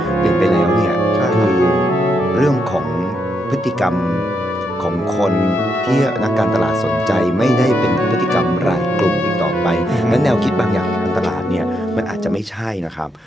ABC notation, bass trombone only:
X:1
M:4/4
L:1/8
Q:1/4=98
K:F#phr
V:1 name="Bass trombone" clef=bass
C,, ^G,, ^E,, G,, A,, B,, C, F,, | ^A,, A,, F,, A,, B,, ^G,, F,, F,, | ^G,, G,, A,, B,, A,,3 G,, | [K:F#m] B,, A,, A,, B,, C, G,, G,, ^E,, |
F,,6- F,, z |]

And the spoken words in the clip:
เปลี่ยนไปแล้วเนี่ยใช่ครับคือเรื่องของพฤติกรรมของคนที่นักการตลาดสนใจไม่ได้เป็นพฤติกรรมรายกลุ่มอีกต่อไปนั้นแนวคิดบางอย่างของการตลาดเนี่ยมันอาจจะไม่ใช่นะครับ